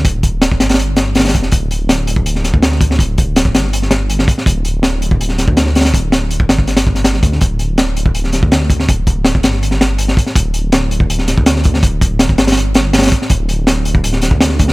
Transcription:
<<
  \new Staff \with { instrumentName = "Detuned saw bass" } { \clef bass \time 4/4 \key g \dorian \tempo 4 = 163 d,,4. g,,2 e,,8 | d,,2~ d,,8. d,4~ d,16 | d,,4. g,,2 r8 | d,,2~ d,,8. d,4~ d,16 |
d,,4. g,,2 d,8 | d,,2~ d,,8. d,4~ d,16 | d,,4. g,,2 r8 | d,,2~ d,,8. d,4~ d,16 |
d,,4. g,,2 r8 | d,,2~ d,,8. d,4~ d,16 | }
  \new DrumStaff \with { instrumentName = "Drums" } \drummode { \time 4/4 <hh bd>8 <hh bd>8 <hh sn>16 bd16 <hh sn>16 <hh sn>32 <hh sn>32 hh8 <hh sn>8 <hh sn>32 <hh sn>32 <hh sn>32 <hh sn>32 <hh bd>16 sn16 | <hh bd>8 hh8 <hh sn>8 hh16 bd16 hh16 sn16 <hh sn>16 bd16 <hh sn>16 sn16 <hh bd>16 sn16 | <hh bd>8 <hh bd>8 <hh sn>16 bd16 <hh sn>16 sn16 hh16 sn16 <hh sn>8 hh16 sn16 <hh bd>16 sn16 | <hh bd>8 hh8 <hh sn>8 hh16 bd16 hh16 sn16 <hh sn>16 bd16 <hh sn>16 sn16 <hh sn>32 <hh sn>32 <hh sn>16 |
<hh bd>8 <hh sn>8 hh16 bd16 <hh sn>16 bd16 <hh sn>16 <hh sn>16 bd16 <hh sn>16 <hh sn>16 sn16 <hh bd>16 sn16 | <hh bd>8 hh8 <hh sn>8 hh16 bd16 hh16 sn16 <hh sn>16 bd16 <hh sn>16 sn16 <hh bd>16 sn16 | <hh bd>8 <hh bd>8 <hh sn>16 bd16 <hh sn>16 sn16 hh16 sn16 <hh sn>8 hh16 sn16 <hh bd>16 sn16 | <hh bd>8 hh8 <hh sn>8 hh16 bd16 hh16 sn16 <hh sn>16 bd16 <hh sn>16 sn16 <hh bd>16 sn16 |
<hh bd>8 <hh bd>8 <hh sn>16 bd16 <hh sn>16 <hh sn>32 <hh sn>32 hh8 <hh sn>8 <hh sn>32 <hh sn>32 <hh sn>32 <hh sn>32 <hh bd>16 sn16 | <hh bd>8 hh8 <hh sn>8 hh16 bd16 hh16 sn16 <hh sn>16 bd16 <hh sn>16 sn16 <hh bd>16 sn16 | }
>>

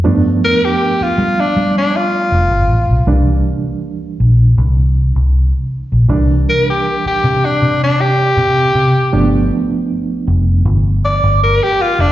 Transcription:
<<
  \new Staff \with { instrumentName = "Tenor saxophone" } { \time 4/4 \key c \major \tempo 4 = 79 r8 bes'16 g'8 f'8 d'8 d'16 f'4. | r1 | r8 bes'16 g'8 g'8 d'8 d'16 g'4.~ | g'8 r2 d''8 bes'16 g'16 f'16 d'16 | }
  \new Staff \with { instrumentName = "Reed electric piano" } { \time 4/4 \key c \major <f a b d'>1 | <e g bes d'>1 | <e g bes d'>1 | <f a b d'>1 | }
  \new Staff \with { instrumentName = "Fingered electric bass" } { \clef bass \time 4/4 \key c \major g,8 r4 g16 r16 g4 f,,16 g,,16 a,,16 b,,16 | c,8 r4 bes,,8 c,8. c,8 r8 bes,,16 | c,8 r4 c16 r16 c4 c8 c16 r16 | g,,8 r4 f,,8 g,,8. g,,8 r8 f,,16 | }
>>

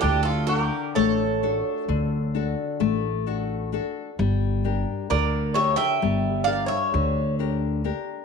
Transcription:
<<
  \new Staff \with { instrumentName = "Bouzouki" } { \time 9/8 \tempo 4. = 43 g'16 a'16 bes'8 cis''4. r2 | r4 d''8 e''16 g''8. f''16 e''8. r4 | }
  \new Staff \with { instrumentName = "Bouzouki" } { \time 9/8 d'16 f'16 g'8 a'4. r2 | r4 bes'8 cis''16 e''8. d''16 cis''8. r4 | }
  \new Staff \with { instrumentName = "Nylon-string guitar" } { \time 9/8 d8 <d' fis''>8 a8 <d' fis' a'>8 d8 <d' fis' a'>8 a8 <d' fis' a'>8 <d' fis' a'>8 | g8 <d' g' bes'>8 d8 <d' g' bes'>8 g8 <d' g' bes'>8 d8 <d' g' bes'>8 <d' g' bes'>8 | }
  \new Staff \with { instrumentName = "Upright bass" } { \clef bass \time 9/8 d,4 a,,4 d,4 a,,4. | g,,4 d,4 g,,4 d,4. | }
>>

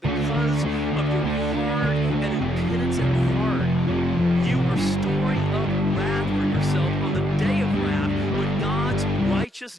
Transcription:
<<
  \new Staff \with { instrumentName = "Distorted electric guitar" } { \clef bass \time 4/4 \key d \mixolydian \tempo 4 = 102 <d a d'>8 <a d'>8 <d a d'>8 <a d'>8 <d a d'>8 <a d'>8 <d a d'>8 <a d'>8 | <f, c f>8 <c f>8 <f, c f>8 <c f>8 <f, c f>8 <c f>8 <f, c f>8 <c f>8 | <g, d g>8 <d g>8 <g, d g>8 <d g>8 <g, d g>8 <d g>8 <g, d g>8 <d g>8 | <g, d g>8 <d g>8 <g, d g>8 <d g>8 <g, d g>8 <d g>8 <g, d g>8 <d g>8 | }
  \new Staff \with { instrumentName = "Picked electric bass" } { \clef bass \time 4/4 \key d \mixolydian d,8 d,8 d,8 d,8 d,4 d,4 | f,,8 f,,8 c,4 f,,8 f,,8 f,,8 a,,8 | g,,8 g,,8 g,,8 g,,8 g,,4 g,,4 | g,,8 g,,8 d,4 g,,8 g,,8 g,,8 c,8 | }
>>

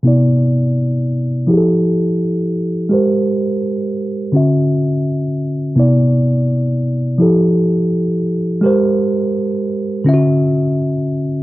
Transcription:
\new Staff \with { instrumentName = "Tine electric piano" } { \time 6/8 \key c \major \tempo 4. = 42 <c b e' d''>4. <f e' g' aes' a'>4. | <aes g' bes' c''>4. <d cis' fis' e''>4. | <c b e' d''>4. <f e' g' a'>4. | <aes g' bes' c''>4. <d cis' f' fis' e''>4. | }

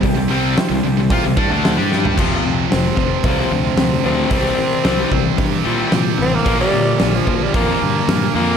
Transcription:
<<
  \new Staff \with { instrumentName = "Upright piano" } { \time 4/4 \key c \mixolydian \tempo 4 = 112 <e' g' c''>8 r8 <e' g' c''>4 <e' g' c''>4 <e' g' c''>4 | r1 | r1 | r1 | }
  \new Staff \with { instrumentName = "Tenor saxophone" } { \time 4/4 \key c \mixolydian r1 | r4 c'4 c'4 c'8 c'8~ | c'2~ c'8 r4 c'16 bes16~ | bes16 g4 f8 g16 bes4. bes8 | }
  \new Staff \with { instrumentName = "Distorted electric guitar" } { \clef bass \time 4/4 \key c \mixolydian <c g>16 <c g>16 <c g c'>8 r16 <c g>16 <c g>16 <c g>16 <bes f'>16 <c g>16 <g d'>16 <d a d'>8 <g d' g'>8. | <f, c f>4. <f, c f>2~ <f, c f>8 | <c g c'>4. <c g c'>2~ <c g c'>8 | <bes, f bes>4. <bes, f bes>2~ <bes, f bes>8 | }
  \new Staff \with { instrumentName = "Overdriven electric guitar" } { \clef bass \time 4/4 \key c \mixolydian <c g>16 <c g>16 <c g c'>8 r16 <c g>16 <c g>16 <c g>16 <bes f'>16 <c g>16 <g d'>16 <d a d'>8 <g d' g'>8. | <f, c f>8 <f, c>8 <f, c>8 <f, c>8 <f, c f>8 <f, c>8 <f, c>8 <f, c f>8 | <c e g>8 <c e>8 <c e g>8 <c e>8 <c e>8 <c e g>8 <c e>8 <c e>8 | <bes, d bes>8 <bes, d>8 <bes, d>8 <bes, d>8 <bes, d bes>8 <bes, d>8 <bes, d>8 <bes, d bes>8 | }
  \new Staff \with { instrumentName = "Picked electric bass" } { \clef bass \time 4/4 \key c \mixolydian c,16 c,16 c,8 r16 c,16 c,16 c,16 bes,16 c,16 g,16 d,8 g,8. | f,,8 f,8 f,,8 f,,8 c,8 d,8 d,8 d,8 | c,8 c8 c,8 c,8 g,8 bes,8 bes,8 a,,8 | bes,,8 bes,8 bes,,8 bes,,8 f,8 g,8 g,8 f,8 | }
  \new DrumStaff \with { instrumentName = "Drums" } \drummode { \time 4/4 <hho bd>4 <hho sn>4 <hho bd>8 bd8 <hho sn>8 sn16 tomfh16 | <cymc bd>4 <hho sn>8 <bd sn>8 <hho bd>4 <hho sn>4 | <hho bd>4 <hho sn>8 bd8 <hho bd>4 <hho sn>4 | <hho bd>4 <hho sn>8 bd8 <hho bd>4 <hho sn>4 | }
>>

